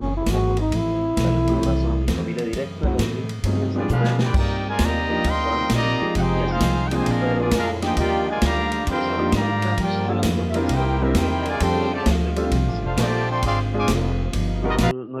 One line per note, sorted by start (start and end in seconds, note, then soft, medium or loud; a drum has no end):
0.00 0.24 F#1 medium
0.00 0.12 F#2 soft
0.00 0.13 E3 soft
0.00 0.13 A#3 soft
0.00 0.13 C4 medium
0.00 0.14 C#4 medium
0.17 0.33 E4 medium
0.26 0.70 G#1 medium
0.26 0.58 F#2 medium
0.26 0.58 E3 medium
0.26 0.58 A#3 medium
0.26 0.58 C4 medium
0.26 kick soft
0.26 snare medium
0.26 hi-hat pedal medium
0.26 ride medium
0.31 0.59 F#4 loud
0.57 ride medium
0.61 0.78 D#4 medium
0.71 1.15 A1 medium
0.71 1.03 F2 medium
0.71 1.04 E3 soft
0.71 1.04 A3 soft
0.71 1.04 C4 medium
0.71 kick soft
0.71 ride medium
0.76 2.10 E4 loud
1.16 1.61 B1 medium
1.16 1.48 F2 medium
1.16 1.49 E3 medium
1.16 1.49 A3 medium
1.16 1.49 C4 medium
1.16 kick soft
1.16 snare medium
1.16 hi-hat pedal medium
1.16 ride medium
1.47 1.61 F3 medium
1.47 1.61 A3 medium
1.47 1.61 C4 medium
1.47 1.62 E4 medium
1.47 1.62 G4 medium
1.47 ride medium
1.61 2.06 C2 medium
1.61 1.94 F2 medium
1.61 1.94 E3 medium
1.61 1.94 A3 medium
1.61 1.95 C4 medium
1.61 kick soft
1.61 ride medium
2.07 2.52 E2 medium
2.07 2.39 F2 medium
2.07 2.39 E3 medium
2.07 2.40 A3 medium
2.07 2.40 C4 medium
2.07 kick soft
2.07 snare medium
2.07 hi-hat pedal medium
2.07 ride medium
2.38 ride soft
2.52 2.84 F#2 medium
2.52 2.97 F#2 medium
2.52 2.85 E3 medium
2.52 2.85 A3 medium
2.52 2.85 C4 medium
2.52 kick soft
2.52 ride medium
2.83 2.97 F#3 medium
2.83 2.98 A3 medium
2.83 2.98 C4 medium
2.83 2.98 E4 medium
2.83 2.98 F#4 medium
2.83 kick medium
2.97 3.30 F#2 medium
2.97 3.42 A2 medium
2.97 3.30 E3 medium
2.97 3.30 A3 medium
2.97 3.30 C4 medium
2.97 kick soft
2.97 snare medium
2.97 hi-hat pedal medium
2.97 ride medium
3.29 ride medium
3.43 3.87 G2 medium
3.43 3.71 F#3 medium
3.43 3.76 G3 soft
3.43 3.72 A3 medium
3.43 3.76 B3 medium
3.43 3.72 C4 medium
3.43 3.72 D#4 medium
3.43 3.76 F4 medium
3.43 3.72 G#4 medium
3.43 3.77 G#4 medium
3.43 kick soft
3.43 ride medium
3.75 4.14 F3 medium
3.75 3.89 F3 medium
3.75 4.14 G#3 medium
3.75 4.14 B3 medium
3.75 3.89 B3 medium
3.75 3.90 B3 medium
3.75 3.89 D4 medium
3.75 4.14 D4 medium
3.75 3.89 F4 medium
3.75 4.14 G4 medium
3.75 3.90 G#4 medium
3.75 3.90 D5 medium
3.88 4.33 B2 medium
3.88 4.20 G3 medium
3.88 4.21 B3 medium
3.88 4.18 B3 medium
3.88 4.18 D4 medium
3.88 4.21 F4 medium
3.88 4.19 F4 medium
3.88 4.21 G#4 medium
3.88 4.19 G#4 medium
3.88 4.19 B4 medium
3.88 hi-hat pedal soft
3.92 4.19 D4 medium
3.92 4.19 F5 loud
4.04 snare medium
4.19 4.35 B3 medium
4.19 4.35 D4 medium
4.19 4.34 G4 medium
4.19 snare medium
4.24 4.37 F4 medium
4.24 4.37 B4 medium
4.24 4.37 D5 medium
4.24 4.37 G5 medium
4.34 4.78 G2 medium
4.34 4.66 C3 soft
4.34 6.14 A#3 medium
4.34 4.63 A#3 medium
4.34 4.67 A#3 medium
4.34 6.14 C4 medium
4.34 6.14 D#4 medium
4.34 4.63 D#4 medium
4.34 4.67 D#4 medium
4.34 6.14 F4 loud
4.34 4.67 F4 medium
4.34 4.63 G4 medium
4.34 kick medium
4.34 crash medium
4.38 4.65 D#4 medium
4.38 4.64 A#4 medium
4.38 4.65 D5 medium
4.38 4.65 G5 loud
4.67 4.81 G#3 medium
4.67 4.83 F4 medium
4.67 4.82 A#4 loud
4.67 4.82 D5 medium
4.67 4.82 G#5 loud
4.79 5.23 D#2 loud
4.79 5.11 C3 medium
4.79 5.26 D#3 medium
4.79 5.26 G3 medium
4.79 5.11 A#3 medium
4.79 5.26 A#3 medium
4.79 5.12 D#4 medium
4.79 5.12 F4 medium
4.79 kick soft
4.79 snare medium
4.79 hi-hat pedal medium
4.79 ride medium
4.84 5.27 G4 medium
4.84 5.27 D5 loud
4.84 5.27 D#5 medium
4.84 5.27 A#5 loud
5.09 5.23 F3 medium
5.09 5.23 A#3 medium
5.09 5.23 D4 medium
5.09 5.24 D#4 medium
5.09 5.24 G4 medium
5.24 5.69 D2 medium
5.24 5.57 C3 medium
5.24 5.71 G3 loud
5.24 5.57 A#3 medium
5.24 5.57 D#4 medium
5.24 5.58 F4 medium
5.24 kick soft
5.24 ride medium
5.28 5.72 C4 loud
5.28 5.72 D#4 loud
5.28 5.72 A#4 loud
5.28 5.72 D#5 loud
5.28 5.72 G5 loud
5.28 5.72 C6 loud
5.69 5.98 A#1 loud
5.69 6.02 C3 medium
5.69 6.10 D#3 medium
5.69 6.10 G3 loud
5.69 6.02 A#3 medium
5.69 6.10 A#3 loud
5.69 6.02 D#4 medium
5.69 6.03 F4 medium
5.69 kick soft
5.69 snare medium
5.69 hi-hat pedal medium
5.69 ride medium
5.75 6.13 G4 medium
5.75 6.12 D5 loud
5.75 6.12 D#5 loud
5.75 6.13 A#5 loud
6.00 6.58 F3 medium
6.00 6.58 G#3 medium
6.00 6.58 C4 medium
6.00 6.58 D#4 medium
6.00 6.59 G#4 medium
6.00 muted upright bass stroke soft
6.15 6.60 F1 medium
6.15 6.47 F3 medium
6.15 7.05 F3 medium
6.15 7.95 G#3 medium
6.15 6.48 G#3 soft
6.15 6.46 C4 medium
6.15 7.06 D#4 medium
6.15 6.48 D#4 medium
6.15 6.47 D#4 medium
6.15 6.47 G4 medium
6.15 6.48 G4 medium
6.15 6.19 F#5 medium
6.15 kick soft
6.15 ride medium
6.21 6.49 D#4 medium
6.21 6.49 G#4 medium
6.21 6.49 C5 loud
6.21 6.49 G5 loud
6.48 6.85 G#3 medium
6.48 6.85 C4 medium
6.48 6.86 D#4 loud
6.48 6.85 F4 medium
6.48 6.86 G#4 loud
6.48 6.87 C5 loud
6.48 6.87 F5 loud
6.60 7.05 C2 loud
6.60 6.93 F3 medium
6.60 6.93 G#3 medium
6.60 6.93 D#4 medium
6.60 6.94 G4 medium
6.60 kick soft
6.60 snare medium
6.60 hi-hat pedal medium
6.60 ride medium
6.88 7.49 F3 medium
6.88 7.49 A#3 medium
6.88 7.49 C4 medium
6.88 6.94 G5 medium
6.88 ride medium
6.92 7.08 C3 medium
6.92 7.08 D#3 medium
6.92 7.05 G#3 medium
6.92 7.49 D4 medium
6.92 7.09 D#4 medium
6.92 7.49 G#4 medium
6.92 7.08 C5 medium
6.92 7.09 G#5 medium
6.96 7.09 G4 medium
7.06 7.50 A#1 loud
7.06 7.39 A#2 medium
7.06 7.97 D3 medium
7.06 7.37 G#3 medium
7.06 7.39 G#3 medium
7.06 7.97 A#3 medium
7.06 7.37 D4 medium
7.06 7.39 D4 medium
7.06 7.37 F4 medium
7.06 9.77 F4 loud
7.06 7.40 F4 medium
7.06 kick soft
7.06 ride medium
7.11 7.39 D4 medium
7.11 7.40 G#4 medium
7.11 7.39 A#4 medium
7.11 7.40 F5 loud
7.38 7.51 F3 medium
7.38 7.52 G#3 medium
7.38 7.53 A#3 medium
7.38 7.51 D4 medium
7.38 7.53 F4 medium
7.38 7.53 G#4 medium
7.38 7.53 D5 medium
7.51 7.96 F2 loud
7.51 7.84 A#2 medium
7.51 7.84 G#3 medium
7.51 7.66 G#3 medium
7.51 7.84 D4 medium
7.51 7.66 D4 medium
7.51 7.66 F4 medium
7.51 7.84 F4 medium
7.51 kick soft
7.51 snare medium
7.51 hi-hat pedal medium
7.51 ride medium
7.58 7.71 D4 medium
7.58 7.71 G#4 medium
7.58 7.71 A#4 medium
7.58 7.71 F5 loud
7.82 7.95 F3 medium
7.82 7.96 A#3 medium
7.82 7.96 D4 medium
7.82 7.96 D#4 medium
7.82 7.96 G4 medium
7.82 snare medium
7.82 ride medium
7.86 7.99 D#4 medium
7.86 7.99 G#4 medium
7.86 7.98 C5 medium
7.86 7.98 G5 loud
7.97 8.41 D#2 medium
7.97 9.76 D3 medium
7.97 8.29 D#3 medium
7.97 8.25 F3 medium
7.97 13.39 G3 medium
7.97 8.29 G3 medium
7.97 8.25 A#3 medium
7.97 8.26 A#3 medium
7.97 9.77 D4 medium
7.97 8.25 D4 medium
7.97 8.26 D4 medium
7.97 8.30 D4 soft
7.97 8.25 D#4 medium
7.97 8.30 F4 medium
7.97 8.26 G4 medium
7.97 8.25 G4 medium
7.97 8.27 A#4 medium
7.97 8.27 G5 loud
7.97 kick soft
7.97 ride medium
8.01 8.27 F4 medium
8.01 8.27 D5 medium
8.28 8.42 G#3 medium
8.28 8.44 F4 medium
8.28 8.44 A#4 medium
8.28 8.43 D5 medium
8.28 8.44 G#5 loud
8.41 8.86 D2 medium
8.41 8.84 D3 medium
8.41 8.74 D#3 medium
8.41 8.84 G3 medium
8.41 8.75 G3 medium
8.41 8.84 A#3 medium
8.41 8.75 D4 medium
8.41 8.75 F4 medium
8.41 8.86 A#5 loud
8.41 kick soft
8.41 snare medium
8.41 hi-hat pedal medium
8.41 ride medium
8.46 8.87 G4 medium
8.46 8.87 D5 medium
8.46 8.87 F5 medium
8.72 ride medium
8.87 9.32 F2 medium
8.87 9.30 D3 loud
8.87 9.19 D#3 soft
8.87 9.20 G3 medium
8.87 9.30 G3 medium
8.87 9.30 C4 loud
8.87 9.20 D4 medium
8.87 9.20 F4 medium
8.87 9.32 C6 loud
8.87 kick soft
8.87 ride medium
8.91 9.32 A#4 medium
8.91 9.32 F5 medium
8.91 9.32 G5 loud
9.18 9.32 F3 medium
9.18 9.32 A#3 medium
9.18 9.32 D4 medium
9.18 9.32 D#4 medium
9.18 9.32 G4 medium
9.32 9.77 G#2 medium
9.32 9.79 D3 medium
9.32 9.65 D#3 medium
9.32 9.65 G3 medium
9.32 9.79 G3 medium
9.32 9.79 A#3 medium
9.32 9.65 D4 medium
9.32 9.65 F4 medium
9.32 kick soft
9.32 snare medium
9.32 hi-hat pedal medium
9.32 ride medium
9.36 9.80 G4 medium
9.36 9.80 D5 medium
9.36 9.80 F5 medium
9.36 9.80 A#5 loud
9.62 ride medium
9.77 10.10 G2 soft
9.77 10.23 G2 medium
9.77 10.68 D3 medium
9.77 10.11 F3 medium
9.77 11.58 A#3 medium
9.77 10.11 A#3 medium
9.77 10.08 A#3 medium
9.77 10.08 D4 medium
9.77 10.11 D4 soft
9.77 10.69 F4 medium
9.77 10.08 G4 medium
9.77 kick soft
9.77 ride medium
9.81 10.09 F4 medium
9.81 10.09 A#4 medium
9.81 10.09 D5 medium
9.81 10.09 G5 medium
10.08 10.22 G3 medium
10.08 10.23 A#3 medium
10.08 10.23 D4 medium
10.08 10.23 F4 medium
10.08 10.23 A4 medium
10.23 10.68 F2 medium
10.23 10.56 G2 medium
10.23 10.56 F3 medium
10.23 10.57 A#3 medium
10.23 10.57 D4 medium
10.23 kick soft
10.23 snare medium
10.23 hi-hat pedal medium
10.23 ride medium
10.49 10.56 E5 medium
10.54 10.69 G3 medium
10.54 10.71 A#3 medium
10.54 10.69 C4 medium
10.54 10.69 D4 medium
10.54 10.71 D4 medium
10.54 10.69 E4 medium
10.54 10.71 F4 medium
10.54 10.69 A#4 medium
10.54 ride medium
10.60 10.73 D4 medium
10.60 10.72 G4 medium
10.60 10.73 A#4 medium
10.60 10.73 F5 medium
10.68 11.13 C2 medium
10.68 11.01 C3 medium
10.68 11.61 C3 medium
10.68 11.02 A#3 medium
10.68 11.02 E4 soft
10.68 11.61 E4 medium
10.68 11.03 G4 medium
10.68 11.01 G4 medium
10.68 kick soft
10.68 ride medium
10.73 11.02 A#3 medium
10.73 11.02 E4 medium
10.73 11.02 A#4 medium
10.73 11.03 C5 medium
10.73 11.03 G5 medium
11.01 11.15 G3 medium
11.01 11.17 G3 medium
11.01 11.16 A#3 medium
11.01 11.14 C4 medium
11.01 11.17 C4 medium
11.01 11.15 D4 medium
11.01 11.15 E4 medium
11.01 11.16 E4 medium
11.01 11.17 G4 medium
11.01 11.15 A#4 medium
11.01 11.17 A#4 medium
11.01 11.17 E5 medium
11.14 11.59 E2 loud
11.14 11.47 C3 medium
11.14 11.47 A#3 medium
11.14 11.48 E4 medium
11.14 11.47 E4 medium
11.14 11.48 G4 medium
11.14 11.46 G4 medium
11.14 11.47 A#4 medium
11.14 11.47 C5 medium
11.14 11.47 G5 loud
11.14 kick soft
11.14 snare medium
11.14 hi-hat pedal medium
11.14 ride medium
11.19 11.47 E4 medium
11.45 11.62 G#3 medium
11.45 11.62 F4 medium
11.45 11.63 A#4 medium
11.45 11.62 D5 medium
11.45 11.63 G#5 loud
11.45 ride medium
11.60 12.05 F2 medium
11.60 14.31 D3 medium
11.60 11.93 F3 soft
11.60 11.89 G3 medium
11.60 11.93 A3 medium
11.60 13.41 A3 medium
11.60 11.89 C4 medium
11.60 11.92 C4 medium
11.60 11.93 D4 soft
11.60 11.92 D4 medium
11.60 11.89 D4 medium
11.60 13.41 F4 loud
11.60 11.89 F4 medium
11.60 11.92 G4 medium
11.60 11.94 G4 medium
11.60 11.92 A4 medium
11.60 11.89 A4 medium
11.60 11.92 C5 loud
11.60 11.92 G5 loud
11.60 kick soft
11.60 ride medium
11.92 12.05 C3 medium
11.92 12.06 D3 medium
11.92 12.06 A3 medium
11.92 12.07 G4 medium
11.92 12.07 C5 medium
11.92 12.07 D5 medium
11.92 12.07 A5 loud
12.06 12.50 D2 medium
12.06 12.38 F3 medium
12.06 12.38 A3 medium
12.06 12.38 D4 medium
12.06 12.39 G4 medium
12.06 kick soft
12.06 snare medium
12.06 hi-hat pedal medium
12.06 ride medium
12.36 12.50 G3 medium
12.36 12.50 C4 medium
12.36 12.51 D4 medium
12.36 12.51 F4 medium
12.36 12.51 A4 medium
12.36 ride medium
12.51 12.67 C2 medium
12.51 12.84 F3 medium
12.51 12.84 A3 medium
12.51 12.85 D4 medium
12.51 12.85 G4 medium
12.51 kick soft
12.51 ride medium
12.67 12.82 A1 medium
12.82 12.96 F1 medium
12.82 12.98 C4 medium
12.82 12.98 D4 medium
12.82 12.97 F4 medium
12.82 12.98 A4 medium
12.82 12.97 C5 medium
12.82 12.98 F5 medium
12.97 13.41 A#1 loud
12.97 13.29 C3 medium
12.97 13.29 D3 medium
12.97 13.29 F3 medium
12.97 13.30 A3 medium
12.97 13.29 A3 medium
12.97 13.30 D4 medium
12.97 13.29 G4 medium
12.97 13.30 G4 medium
12.97 13.28 C5 medium
12.97 13.28 D5 medium
12.97 13.29 A5 loud
12.97 kick soft
12.97 snare medium
12.97 hi-hat pedal medium
12.97 ride medium
13.30 13.43 D3 medium
13.30 13.43 A3 medium
13.30 13.43 C4 medium
13.30 13.44 A4 medium
13.30 13.44 D5 medium
13.30 13.44 G5 medium
13.30 13.43 C6 loud
13.42 13.87 G#1 medium
13.42 13.74 D3 medium
13.42 13.58 F3 medium
13.42 14.33 G#3 medium
13.42 13.58 G#3 medium
13.42 14.32 C4 medium
13.42 13.75 C4 soft
13.42 13.58 C4 medium
13.42 14.32 F4 medium
13.42 13.75 F4 medium
13.42 13.75 G#4 medium
13.42 kick soft
13.42 ride medium
13.46 13.59 G#4 medium
13.46 13.59 D5 medium
13.46 13.59 F5 medium
13.46 13.60 C6 loud
13.74 13.88 F3 medium
13.74 13.87 G#3 medium
13.74 13.88 G#3 medium
13.74 13.87 C4 medium
13.74 13.87 D4 medium
13.74 13.88 D4 medium
13.74 13.87 F4 medium
13.74 13.88 G#4 medium
13.78 13.90 C5 medium
13.78 13.90 F5 medium
13.78 13.90 G#5 medium
13.78 13.91 D6 loud
13.88 14.32 F1 medium
13.88 14.20 D3 medium
13.88 14.20 C4 medium
13.88 14.21 F4 medium
13.88 14.21 G#4 medium
13.88 kick soft
13.88 snare medium
13.88 hi-hat pedal medium
13.88 ride medium
14.33 14.78 G1 medium
14.33 14.65 G2 medium
14.33 14.66 F3 medium
14.33 14.91 G3 medium
14.33 14.91 B3 medium
14.33 14.66 B3 medium
14.33 14.91 D#4 medium
14.33 14.66 D#4 medium
14.33 14.91 F4 loud
14.33 kick soft
14.33 ride medium
14.63 14.73 F3 medium
14.63 14.77 G3 medium
14.63 14.78 B3 medium
14.63 14.73 B3 medium
14.63 14.78 D#4 medium
14.63 14.73 D#4 medium
14.63 14.78 F4 medium
14.63 14.78 A#4 medium
14.69 14.74 B3 medium
14.69 14.75 F4 medium
14.69 14.75 A#4 medium
14.69 14.75 D#5 medium
14.78 14.91 A#1 medium
14.78 14.91 G2 medium
14.78 14.91 F3 medium
14.78 14.91 B3 medium
14.78 14.91 D#4 medium
14.78 14.91 F4 medium
14.78 kick soft
14.78 snare medium
14.78 hi-hat pedal medium
14.78 ride medium
14.83 14.91 D#4 medium
14.83 14.91 A#4 medium
14.83 14.91 B4 medium
14.83 14.91 F5 loud